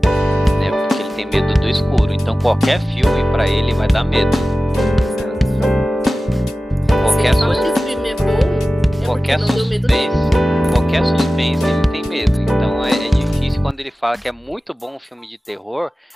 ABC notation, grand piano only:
X:1
M:4/4
L:1/16
Q:"Swing 16ths" 1/4=70
K:G
V:1 name="Grand piano"
[A,DGB]2 z [A,DGd]2 z [A,DGd]6 z2 [A,DGB]2- | [A,DGB]2 z [A,DGB]2 z [_A,=A,DGc]3 z [A,DGc]4- [A,DGc] z | [A,DGB]2 z [A,DGB]2 z [A,DG_A=A]6 z2 [A,DGB]2 | [A,DGB]2 z [A,DGB]2 z [A,DGd]3 z [A,DGB]4- [A,DGB] z |]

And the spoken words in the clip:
Né? Porque ele tem medo do escuro. Então qualquer filme pra ele vai dar medo. Exato. Se Qualquer, ele fala que o filme é bom, é porque não deu medo nele. suspense, qualquer suspense ele tem medo. Então é, é difícil quando ele fala que é muito bom um filme de terror,